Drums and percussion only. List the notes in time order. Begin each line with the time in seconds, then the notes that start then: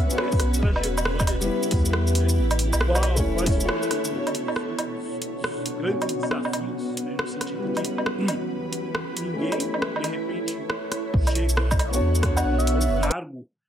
0.10 shaker
0.18 cross-stick
0.32 kick, shaker
0.40 cross-stick, open hi-hat
0.54 shaker
0.63 kick
0.76 low woodblock
0.83 open hi-hat
0.98 low woodblock, shaker
1.05 cross-stick
1.20 kick, low woodblock, shaker
1.27 open hi-hat, low woodblock
1.41 shaker
1.63 shaker
1.71 kick, open hi-hat
1.85 shaker
1.93 cross-stick
2.07 shaker
2.15 open hi-hat
2.29 shaker
2.51 open hi-hat, low woodblock, shaker
2.59 open hi-hat
2.73 low woodblock, shaker
2.81 cross-stick
2.95 low woodblock, shaker
3.03 open hi-hat, low woodblock
3.17 kick, shaker
3.38 shaker
3.46 kick, open hi-hat
3.60 shaker
3.69 cross-stick
3.83 shaker
3.91 cross-stick, open hi-hat
4.05 shaker
4.27 open hi-hat, low woodblock
4.35 open hi-hat
4.48 low woodblock
4.56 cross-stick
4.79 open hi-hat, low woodblock
5.22 open hi-hat
5.44 cross-stick
5.66 open hi-hat
6.02 open hi-hat, low woodblock
6.09 open hi-hat
6.23 low woodblock
6.31 cross-stick
6.45 low woodblock
6.53 open hi-hat, low woodblock
6.97 open hi-hat
7.19 cross-stick
7.41 cross-stick, open hi-hat
7.77 open hi-hat, low woodblock
7.85 open hi-hat
7.98 low woodblock
8.06 cross-stick
8.28 open hi-hat, low woodblock
8.73 open hi-hat
8.95 cross-stick
9.17 open hi-hat
9.52 open hi-hat, low woodblock
9.60 open hi-hat
9.74 low woodblock
9.82 cross-stick
9.96 low woodblock
10.04 open hi-hat, low woodblock
10.48 open hi-hat
10.70 cross-stick
10.92 cross-stick, open hi-hat
11.14 kick
11.27 open hi-hat, low woodblock, shaker
11.35 open hi-hat
11.49 shaker
11.57 cross-stick
11.71 kick, low woodblock, shaker
11.79 open hi-hat, low woodblock
11.93 shaker
12.15 shaker
12.23 kick, cross-stick, open hi-hat
12.37 low woodblock, shaker
12.59 shaker
12.67 open hi-hat
12.81 shaker
13.03 open hi-hat, low woodblock, shaker